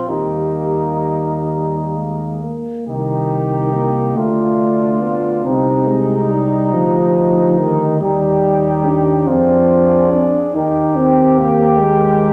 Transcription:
Already playing: flugelhorn F4
0.06 tuba D#2, euphonium G3, trombone section A#3, flugelhorn D#4, french horn section G4
1.50 euphonium G3
1.96 euphonium G#3
2.43 euphonium A#3
2.87 tuba C2, euphonium D#3, trombone section D#4, french horn section D#4, flugelhorn G4
3.74 euphonium A#3
4.15 tuba D2, euphonium A3, trombone section D4, french horn section F4, flugelhorn F4
5.01 euphonium B3
5.44 tuba C2, euphonium C4, trombone section D#4, flugelhorn D#4, french horn section G4
5.87 euphonium G#3
6.30 euphonium G3
6.73 tuba D2, euphonium F3
7.59 euphonium D#3
8.00 tuba D#2, euphonium G3, trombone section D#4, french horn section G4, flugelhorn G4
8.85 euphonium D4
9.27 tuba F2, euphonium C4, trombone section D4, flugelhorn F4, french horn section G#4
10.11 euphonium D4
10.54 tuba D#2, euphonium D#4, trombone section G4, flugelhorn G4, french horn section A#4
10.96 euphonium C4
11.38 euphonium A#3
11.78 euphonium G#3

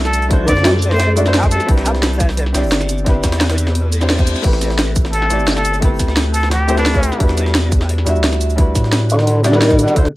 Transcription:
Already playing: sub bass C2, grand piano A3 D4 E4 F#4 E5
0.05 muted trumpet A4, snare, shaker
0.13 closed hi-hat, shaker
0.22 closed hi-hat, shaker
0.29 grand piano A3 D4 E4 F#4, kick, closed hi-hat
0.33 grand piano C5
0.48 sub bass F#2, muted trumpet D5, kick, snare, closed hi-hat, shaker
0.57 snare
0.65 snare, closed hi-hat
0.82 closed hi-hat, shaker
0.91 muted trumpet C5, snare
0.99 snare, closed hi-hat
1.16 grand piano A3 D4 E4 F#4 D5, closed hi-hat, shaker
1.24 grand piano A3 D4 E4 F#4, snare, shaker
1.28 grand piano C5
1.34 snare, closed hi-hat
1.43 kick, snare, shaker
1.51 muted trumpet A4, closed hi-hat, shaker
1.60 snare, shaker
1.66 sub bass C2, grand piano C4 D4 E4 G4, kick, closed hi-hat
1.71 grand piano B4
1.77 snare
1.86 snare, closed hi-hat, shaker
1.95 snare
2.03 snare, closed hi-hat
2.20 kick, closed hi-hat, shaker
2.29 snare
2.37 closed hi-hat
2.46 snare
2.53 sub bass C2, grand piano C4 D4 E4 G4, snare, closed hi-hat, shaker
2.57 grand piano D5
2.63 sub bass G1, shaker
2.72 snare, closed hi-hat
2.81 snare, shaker
2.89 closed hi-hat, shaker
2.98 shaker
3.04 grand piano C4 D4 E4 G4, kick, snare, closed hi-hat
3.09 grand piano B4
3.24 sub bass E2, kick, snare, closed hi-hat, shaker
3.32 snare, closed hi-hat
3.41 snare, closed hi-hat
3.50 snare, closed hi-hat
3.58 closed hi-hat, shaker
3.67 snare
3.75 closed hi-hat, reverse cymbal
3.92 closed hi-hat, shaker
4.00 grand piano C4 D4 E4 G4 C5, snare, shaker
4.10 snare, closed hi-hat
4.18 grand piano C4 D4 E4 G4 C5, kick, snare, shaker
4.27 closed hi-hat, shaker
4.36 snare, shaker
4.42 sub bass A1, grand piano A3 C4 E4 G4, kick, closed hi-hat, crash
4.46 grand piano B4
4.53 snare
4.61 snare, closed hi-hat, shaker
4.70 snare
4.79 snare, closed hi-hat
4.96 kick, closed hi-hat, shaker
5.05 snare
5.13 muted trumpet A4, closed hi-hat
5.22 snare
5.29 sub bass A1, grand piano A3 C4 E4 G4, snare, closed hi-hat, shaker
5.33 grand piano D5
5.39 sub bass G1, shaker
5.48 snare, closed hi-hat
5.57 muted trumpet A4, snare, shaker
5.65 closed hi-hat, shaker
5.74 closed hi-hat, shaker
5.80 grand piano A3 C4 E4 G4, kick, closed hi-hat
5.84 grand piano B4
5.99 sub bass D2, kick, snare, closed hi-hat, shaker
6.08 snare
6.17 snare, closed hi-hat
6.34 muted trumpet A4, closed hi-hat, shaker
6.43 snare
6.51 muted trumpet G4, snare, closed hi-hat
6.67 grand piano A3 C4 E4 G4 C5, closed hi-hat, shaker
6.75 grand piano A3 C4 E4 G4, muted trumpet D4, snare, shaker
6.80 grand piano B4
6.86 snare, closed hi-hat
6.95 kick, snare, shaker
7.03 closed hi-hat, shaker
7.12 snare, shaker
7.18 sub bass E2, grand piano G3 D4 E4 F#4, kick, closed hi-hat
7.22 grand piano B4
7.29 snare
7.37 snare, closed hi-hat, shaker
7.46 snare
7.55 snare, closed hi-hat
7.72 kick, closed hi-hat, shaker
7.81 snare
7.89 closed hi-hat
7.98 snare
8.04 sub bass E2, grand piano G3 D4 E4 F#4, snare, closed hi-hat, shaker
8.09 grand piano E5
8.15 sub bass D2, shaker
8.24 snare, closed hi-hat
8.33 snare, shaker
8.41 closed hi-hat, shaker
8.50 closed hi-hat, shaker
8.56 grand piano G3 D4 E4 F#4, kick, closed hi-hat
8.60 grand piano B4
8.75 sub bass A2, kick, snare, closed hi-hat, shaker
8.84 snare
8.92 snare, closed hi-hat
9.10 closed hi-hat, shaker
9.19 snare
9.27 closed hi-hat
9.43 grand piano G3 D4 E4 F#4 D5, snare, closed hi-hat, shaker
9.51 grand piano G3 D4 E4 F#4, snare, shaker
9.55 grand piano B4
9.62 snare, closed hi-hat
9.70 kick, snare, shaker
9.79 closed hi-hat, shaker
9.88 snare, shaker
9.94 sub bass D2, grand piano A3 D4 E4 F#4, kick, closed hi-hat
9.98 grand piano C5
10.05 snare

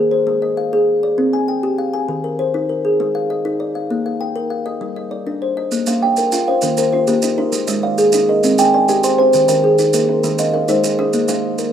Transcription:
Already playing: kalimba A#3 G#4 A#4
0.11 kalimba C5
0.27 kalimba G#3
0.42 kalimba D#5
0.57 kalimba F5
0.73 kalimba G#4
1.03 kalimba D5
1.18 kalimba C4
1.33 kalimba G#5
1.48 kalimba G5
1.63 kalimba G4
1.78 kalimba F5
1.94 kalimba G#5
2.09 kalimba D#3
2.24 kalimba A#4
2.39 kalimba C5
2.54 kalimba D#4
2.69 kalimba A#4
2.85 kalimba G#4
3.00 kalimba G#3
3.15 kalimba F5
3.30 kalimba D#5
3.45 kalimba D#4
3.60 kalimba D5
3.75 kalimba F5
3.90 kalimba A#3
4.06 kalimba F5
4.21 kalimba G5
4.36 kalimba A#4
4.50 kalimba F5
4.66 kalimba D#5
4.81 kalimba G3
4.96 kalimba D#5
5.11 kalimba D5
5.27 kalimba D4
5.42 kalimba C5
5.57 kalimba D#5
5.71 kalimba A#3, maracas
5.86 kalimba A#3 F5, maracas
6.02 kalimba D#5 G5
6.16 kalimba A#4, maracas
6.32 kalimba F4 F5, maracas
6.48 kalimba C5 F5
6.61 kalimba D#3 A#3, maracas
6.77 kalimba A#4 C5, maracas
6.93 kalimba F4 C5
7.07 kalimba D#3 A#3 G4, maracas
7.22 kalimba D#4 D#5, maracas
7.38 kalimba D#4 A#4
7.52 kalimba G#3, maracas
7.67 kalimba G#3 D#5, maracas
7.83 kalimba D5 F5
7.98 kalimba G#4, maracas
8.12 kalimba D#4 D#5, maracas
8.29 kalimba A#4 D#5
8.43 kalimba G#3 C4, maracas
8.58 kalimba G5 G#5, maracas
8.74 kalimba D5 G#5
8.88 kalimba C4 G4 D#5, maracas
9.03 kalimba C5 C6, maracas
9.18 kalimba C5 G5
9.33 kalimba D#3, maracas
9.48 kalimba D#3 A#4, maracas
9.64 kalimba G#4
9.78 kalimba D#4, maracas
9.93 kalimba A#3 A#4, maracas
10.09 kalimba A#4
10.24 kalimba D#3 G#3, maracas
10.38 kalimba D#5 F5, maracas
10.54 kalimba A#4 F5
10.68 kalimba G#3 D#4 C5, maracas
10.84 kalimba G#4, maracas
10.99 kalimba G#4 D#5
11.13 kalimba A#3, maracas
11.28 kalimba A#3 F5, maracas
11.58 kalimba A#4, maracas

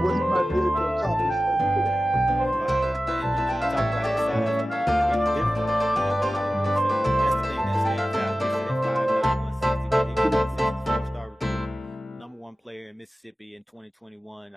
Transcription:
Already playing: double bass E2, nylon-string guitar B2, accordion B4
0.09 nylon-string guitar B3 D4 G4
0.20 accordion C5
0.35 nylon-string guitar C4 F4 A4
0.50 double bass D2, nylon-string guitar D3
0.75 nylon-string guitar C4 F4 A4, accordion E5
1.02 double bass A1, nylon-string guitar A2, accordion A5
1.19 nylon-string guitar C4 F4 A4
1.30 accordion G5
1.59 double bass G1, nylon-string guitar G2 F3 B3 D4
1.85 nylon-string guitar F3 B3 D4
2.14 double bass B1, nylon-string guitar D3
2.28 nylon-string guitar F3 B3 D4
2.40 accordion C5
2.53 nylon-string guitar G3 E4
2.68 double bass C2, nylon-string guitar C3, cavaquinho E4 B4 C5 E5
2.82 cavaquinho B4 C5 E5
2.93 accordion E5, muted cavaquinho stroke
3.07 nylon-string guitar G3 B3 E4, cavaquinho B4 C5 E5
3.22 double bass B1, nylon-string guitar G2, accordion A5
3.37 nylon-string guitar G3 B3 E4, cavaquinho B4 C5 E5
3.48 cavaquinho E4 B4 C5 E5, accordion G5
3.60 nylon-string guitar G3 C#4 E4, cavaquinho B4 C5 E5, accordion F5
3.76 double bass A1, nylon-string guitar A2, cavaquinho G4 A4 C#5 E5, accordion E5
3.92 cavaquinho A4 C#5 E5
4.02 cavaquinho G4 A4 C#5 E5, accordion D5
4.17 nylon-string guitar G3 C#4 E4, cavaquinho A4 C#5 E5
4.31 double bass A2, nylon-string guitar E3, accordion C#5
4.46 nylon-string guitar G3 C#4 E4, cavaquinho A4 C#5 E5
4.57 accordion E5, muted cavaquinho stroke
4.70 cavaquinho A4 C#5 E5, accordion F5
4.87 double bass D2, nylon-string guitar D3 A3 C4 F4, cavaquinho F4 A4 C5 D5
5.01 cavaquinho A4 C5 D5
5.12 nylon-string guitar A3 C4 F4, accordion D5, muted cavaquinho stroke
5.26 cavaquinho A4 C5 D5
5.41 double bass A1, nylon-string guitar A2
5.55 nylon-string guitar A3 C4 F4, cavaquinho A4 C5 D5
5.66 cavaquinho F4 A4 C5 D5, accordion D5
5.80 cavaquinho A4 C5 D5
5.96 double bass G1, nylon-string guitar G2 F3 B3 D4, cavaquinho F4 G4 B4 D5
6.10 cavaquinho G4 B4 D5
6.21 nylon-string guitar F3 B3 D4, cavaquinho F4 G4 B4 D5, accordion C5
6.33 cavaquinho G4 B4 D5, accordion D5
6.50 double bass G2, nylon-string guitar D3
6.64 nylon-string guitar F3 B3 D4, cavaquinho G4 B4 D5
6.75 accordion C5, muted cavaquinho stroke
6.89 nylon-string guitar G3 A3 E4, cavaquinho G4 B4 D5
7.04 double bass C2, nylon-string guitar C3, cavaquinho E4 A4 C5 E5
7.19 cavaquinho A4 C5 E5
7.30 nylon-string guitar G3 A3 E4, accordion E5, muted cavaquinho stroke
7.43 cavaquinho A4 C5 E5
7.58 double bass G2, nylon-string guitar G2, accordion A5
7.73 nylon-string guitar G3 A3 E4, cavaquinho A4 C5 E5
7.85 cavaquinho E4 A4 C5 E5, accordion G5
7.98 cavaquinho A4 C5 E5, accordion F5
8.13 double bass G2, nylon-string guitar C3 G3 A3 E4, cavaquinho E4 A4 C5 E5, accordion E5
8.27 cavaquinho A4 C5 E5
8.40 nylon-string guitar G3 A3 E4, cavaquinho E4 A4 C5 E5, accordion D5
8.53 cavaquinho A4 C5 E5
8.68 nylon-string guitar G2, double bass C3, accordion C5
8.82 nylon-string guitar G3 A3 E4, cavaquinho A4 C5 E5
8.95 accordion C5, muted cavaquinho stroke
9.08 nylon-string guitar G3 A3 E4, cavaquinho A4 C5 E5
9.23 double bass C2, nylon-string guitar G3 A3 C4, accordion A4 C5 E5, cavaquinho A4 C5 E5
9.62 double bass C2, nylon-string guitar G3 A3 C4, accordion A4 C5 E5, cavaquinho A4 C5 E5
9.92 double bass C2, nylon-string guitar G3 A3 C4, accordion A4 C5 E5, cavaquinho A4 C5 E5
10.17 double bass C2, nylon-string guitar G3 A3 C4, accordion A4 C5 E5, cavaquinho A4 C5 E5
10.32 double bass C2, nylon-string guitar G3 A3 C4, cavaquinho A4 C5 E5, accordion A4 C5 E5
10.58 double bass C2, nylon-string guitar G3 A3 C4, accordion A4 C5 E5, cavaquinho A4 C5 E5
10.86 double bass C2, nylon-string guitar G3 A3 C4, cavaquinho A4 C5 E5, accordion A4 C5 E5
11.41 double bass C2, nylon-string guitar C3 G3 A3 E4, cavaquinho E4 A4 C5 E5

